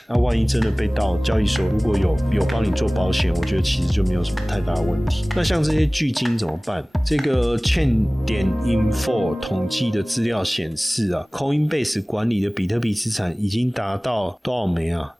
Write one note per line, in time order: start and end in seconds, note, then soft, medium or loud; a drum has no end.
0.15 2.02 C2 medium
0.15 3.90 C3 medium
0.15 kick loud
0.23 5.78 D#4 medium
0.30 shaker soft
0.35 4.67 A#3 medium
0.35 5.78 C5 medium
0.54 shaker medium
0.62 finger snap loud
0.77 shaker soft
1.00 shaker medium
1.32 kick loud
1.32 cross-stick medium
1.48 shaker medium
1.56 finger snap loud
1.71 kick medium
1.79 shaker soft
1.94 cross-stick medium
1.94 shaker medium
2.02 3.89 C2 medium
2.02 kick loud
2.18 shaker soft
2.41 cross-stick medium
2.41 shaker medium
2.49 finger snap loud
2.65 shaker soft
2.73 cross-stick soft
2.88 shaker medium
3.20 kick loud
3.20 cross-stick medium
3.35 shaker medium
3.43 finger snap loud
3.59 kick loud
3.67 shaker soft
3.82 shaker medium
3.89 5.77 G#1 medium
3.89 5.77 G#3 medium
3.89 kick loud
4.06 shaker soft
4.19 5.77 F4 medium
4.29 shaker medium
4.37 finger snap loud
4.53 shaker soft
4.76 shaker medium
5.07 kick loud
5.07 cross-stick medium
5.23 shaker medium
5.31 finger snap loud
5.46 kick medium
5.55 shaker soft
5.70 cross-stick soft
5.70 shaker medium
5.78 kick loud
5.93 shaker soft
6.17 cross-stick medium
6.17 shaker medium
6.25 finger snap loud
6.41 shaker soft
6.49 cross-stick soft
6.64 shaker medium
6.95 kick loud
6.95 cross-stick medium
7.11 shaker medium
7.19 finger snap loud
7.34 kick loud
7.43 shaker soft
7.58 shaker medium
7.65 9.02 C2 medium
7.65 11.12 C3 medium
7.65 kick loud
7.74 11.20 A#3 medium
7.83 11.29 D#4 medium
7.88 11.33 C5 medium